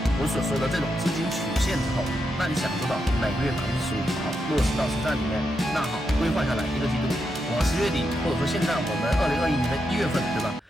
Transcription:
<<
  \new Staff \with { instrumentName = "Violin" } { \time 3/4 \key d \lydian \tempo 4 = 119 e''2 a''4 | b''4. r8 a''8 g''8 | f''2 g''4 | a''4. r8 gis''8 fis''8 |
d''2 fis''4 | gis''4 r8 e''8 fis''8 gis''8~ | gis''4. fis''8 gis''4 | }
  \new Staff \with { instrumentName = "Distorted electric guitar" } { \time 3/4 \key d \lydian <a, e a cis' e'>4 <a, e a cis' e'>8 <a, e a cis' e'>8 <a, e a cis' e'>4 | <f g c' f'>4 <f g c' f'>8 <f g c' f'>8 <f g c' f'>4 | <f g c' f'>4 <f g c' f'>8 <f g c' f'>8 <f g c' f'>4 | <d a d' fis'>4 <d a d' fis'>8 <d a d' fis'>8 <d a d' fis'>4 |
<d a d' fis'>4 <d a d' fis'>8 <d a d' fis'>8 <d a d' fis'>4 | <e gis b e'>4 <e gis b e'>8 <e gis b e'>8 <e gis b e'>4 | <e gis b e'>4 <e gis b e'>8 <e gis b e'>8 <e gis b e'>4 | }
  \new Staff \with { instrumentName = "Distorted electric guitar" } { \time 3/4 \key d \lydian <a, e a cis' e'>4 <a, e a cis' e'>8 <a, e a cis' e'>8 <a, e a cis' e'>4 | <f g c' f'>4 <f g c' f'>8 <f g c' f'>8 <f g c' f'>4 | <f g c' f'>4 <f g c' f'>8 <f g c' f'>8 <f g c' f'>4 | <d a d' fis'>4 <d a d' fis'>8 <d a d' fis'>8 <d a d' fis'>4 |
<d a d' fis'>4 <d a d' fis'>8 <d a d' fis'>8 <d a d' fis'>4 | <e gis b e'>4 <e gis b e'>8 <e gis b e'>8 <e gis b e'>4 | <e gis b e'>4 <e gis b e'>8 <e gis b e'>8 <e gis b e'>4 | }
  \new Staff \with { instrumentName = "Picked electric bass" } { \clef bass \time 3/4 \key d \lydian a,,2 r4 | f,,2 r4 | f,,2 r4 | d,2 r4 |
d,2 r4 | e,2 r4 | e,2 r4 | }
  \new DrumStaff \with { instrumentName = "Drums" } \drummode { \time 3/4 <bd cymr>4 cymr4 <cymr sn>8 cymr8 | <cymc bd>4 cymr4 <cymr sn>8 cymr8 | <bd cymr>4 cymr4 <cymr sn>8 cymr8 | <cymc bd>4 cymr4 <cymr sn>8 cymr8 |
<bd cymr>4 cymr4 <cymr sn>8 cymr8 | <cymc bd>4 cymr4 <cymr sn>8 cymr8 | <bd cymr>4 cymr4 <cymr sn>8 cymr8 | }
>>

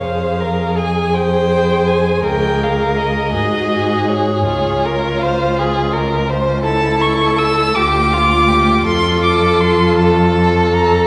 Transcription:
<<
  \new Staff \with { instrumentName = "Violin" } { \time 6/8 \key des \lydian \tempo 4. = 54 f''4 aes''8 g''4 aes''8 | g''8 f''8 ees''4. des''8~ | des''4 f''8 r4. | \key f \major a''8 cis'''8 e'''8 d'''4. |
c'''8 d'''8 c'''8 a''4 bes''8 | }
  \new Staff \with { instrumentName = "Violin" } { \time 6/8 \key des \lydian c''8 bes'8 aes'8 c''4. | bes'4. aes'4. | aes'8 bes'8 c''8 aes'8 bes'8 c''8 | \key f \major a'4. g'8 f'8 g'8 |
a'4. a'4. | }
  \new Staff \with { instrumentName = "Viola" } { \time 6/8 \key des \lydian aes'2.~ | aes'4. ges'4. | f'2. | \key f \major e'4. f'4.~ |
f'2. | }
  \new Staff \with { instrumentName = "Cello" } { \clef bass \time 6/8 \key des \lydian f,2. | des,4. aes,4. | des,2.~ | \key f \major des,4. d,4. |
f,2. | }
>>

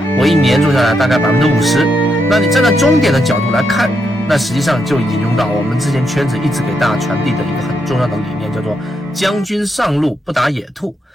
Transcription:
<<
  \new Staff \with { instrumentName = "Cello" } { \time 4/4 \key d \minor \tempo 4 = 49 a'8. g'16 a'8 bes'8 b'4 cis''8 e'8 | e'4 f'2~ f'8 r16 g'16 | }
  \new Staff \with { instrumentName = "Cello" } { \time 4/4 \key d \minor d'2 d'8 b8 bes4 | a4 a2. | }
  \new Staff \with { instrumentName = "Cello" } { \clef bass \time 4/4 \key d \minor g4 f4 e4 g4 | f4 f2. | }
  \new Staff \with { instrumentName = "Cello" } { \clef bass \time 4/4 \key d \minor g,4 bes,4 gis,4 a,4 | d1 | }
>>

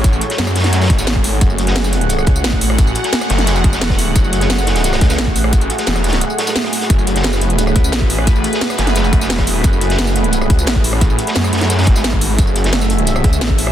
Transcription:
<<
  \new Staff \with { instrumentName = "Analog synth pad" } { \time 4/4 \key fis \minor \tempo 4 = 175 << { cis''1 | fis''1~ | fis''1~ | fis''1~ |
fis''1 | b'1~ | b'1~ | b'1~ |
b'1 | e''1 | } \\ { <a fis' gis'>1~ | <a fis' gis'>1~ | <a fis' gis'>1~ | <a fis' gis'>1~ |
<a fis' gis'>1~ | <a fis' gis'>1~ | <a fis' gis'>1~ | <a fis' gis'>1~ |
<a fis' gis'>1~ | <a fis' gis'>1 | } >> }
  \new Staff \with { instrumentName = "Detuned saw bass" } { \clef bass \time 4/4 \key fis \minor a,,8 r8 fis,8 fis,4 gis,,4. | fis,,2~ fis,,8 cis,8 a,,4~ | a,,8 r4 fis,,4 fis,,8 e,,4 | fis,,2~ fis,,8 cis,8 a,,4~ |
a,,8 r8 e,,4 r2 | fis,,2~ fis,,8 cis,8 a,,4~ | a,,8 r4 fis,,4 fis,,8 e,,4 | fis,,2~ fis,,8 cis,8 a,,4~ |
a,,8 r8 fis,8 fis,4 gis,,4. | fis,,2~ fis,,8 cis,8 a,,4 | }
  \new DrumStaff \with { instrumentName = "Drums" } \drummode { \time 4/4 <hh bd tamb>16 tamb16 hh16 <hh sn>16 <hh sn tamb>16 <ss sn tamb>16 <hh sn>32 <hh sn>32 <hh sn>16 <hh sn tamb>16 <hh sn tamb>32 <hh sn>32 <hh bd>16 <sn tamb>16 <hh sn tamb>16 <bd ss>16 <hh hho tamb>8 | <hh bd tamb>16 tamb16 hh16 <hh sn>16 <hh sn tamb>16 <sn tamb>16 hh16 hh16 <hh tamb>16 <ss tamb>16 <hh bd>16 tamb16 <hh sn tamb>16 <bd sn>16 <hh hho tamb>16 ss16 | <hh bd tamb>16 tamb16 hh16 <hh sn>16 <hh sn tamb>16 <ss sn tamb>16 <hh sn>16 <hh sn>16 <hh sn tamb>16 <hh tamb>16 <hh bd>16 <sn tamb>16 <hh sn tamb>16 <hh bd ss sn>16 <hh hho tamb>8 | <hh bd tamb>16 tamb16 hh16 <hh sn>16 <hh sn tamb>16 <sn tamb>16 <hh sn>16 <hh sn>16 <hh sn tamb>16 <hh ss sn tamb>16 <hh bd sn>16 <hh sn tamb>16 <hh sn tamb>16 <bd sn>16 <hh hho tamb>16 ss16 |
<hh bd tamb>16 <hh tamb>16 hh16 <hh sn>16 <hh sn tamb>16 <ss sn tamb>16 <hh tamb>32 <hh sn>32 <hh sn>16 <hh tamb>16 tamb16 <hh sn>16 <hh sn tamb>16 <hh sn tamb>16 <hh ss sn>16 <hho sn tamb>16 <hh sn>16 | <hh bd tamb>16 tamb16 hh16 <hh sn>16 <hh sn tamb>16 <sn tamb>16 hh16 hh16 <hh tamb>16 <ss tamb>16 <hh bd>16 tamb16 <hh sn tamb>16 <bd sn>16 <hh hho tamb>16 ss16 | <hh bd tamb>16 tamb16 hh16 <hh sn>16 <hh sn tamb>16 <ss sn tamb>16 <hh sn>16 <hh sn>16 <hh sn tamb>16 <hh tamb>16 <hh bd>16 <sn tamb>16 <hh sn tamb>16 <hh bd ss sn>16 <hh hho tamb>8 | <hh bd tamb>16 tamb16 hh16 <hh sn>16 <hh sn tamb>16 <sn tamb>16 hh16 hh16 <hh tamb>16 <ss tamb>16 <hh bd>16 tamb16 <hh sn tamb>16 <bd sn>16 <hh hho tamb>16 ss16 |
<hh bd tamb>16 tamb16 hh16 <hh sn>16 <hh sn tamb>16 <ss sn tamb>16 <hh sn>32 <hh sn>32 <hh sn>16 <hh sn tamb>16 <hh sn tamb>32 <hh sn>32 <hh bd>16 <sn tamb>16 <hh sn tamb>16 <bd ss>16 <hh hho tamb>8 | <hh bd tamb>16 tamb16 hh16 <hh sn>16 <hh sn tamb>16 <sn tamb>16 hh16 hh16 <hh tamb>16 <ss tamb>16 <hh bd>16 tamb16 <hh sn tamb>16 <bd sn>16 <hh hho tamb>16 ss16 | }
>>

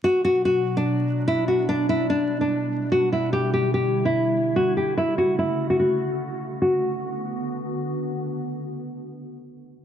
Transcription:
<<
  \new Staff \with { instrumentName = "Nylon-string guitar" } { \time 4/4 \key b \minor \tempo 4 = 146 fis'8 fis'8 fis'8. d'4~ d'16 e'8 fis'8 | d'8 e'8 d'8. d'4~ d'16 fis'8 e'8 | g'8 g'8 g'8. e'4~ e'16 fis'8 g'8 | e'8 fis'8 e'8. fis'16 fis'2 |
fis'2. r4 | r1 | }
  \new Staff \with { instrumentName = "Ambient pad" } { \clef bass \time 4/4 \key b \minor << { <b, d'>1~ | <b, d'>1 | <d e'>1 | <cis fis'>1 |
<d b fis'>1~ | <d b fis'>1 | } \\ { fis1 | g1~ | g1 | a1 |
r1 | r1 | } >> }
>>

